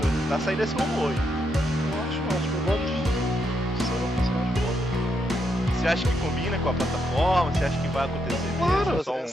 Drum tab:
CC |x-x-x-x-|x-x-x-x-|x-x-x-x-|
SD |--o---o-|--o---o-|--o---o-|
BD |o--oo--o|o--oo--o|o--oo--o|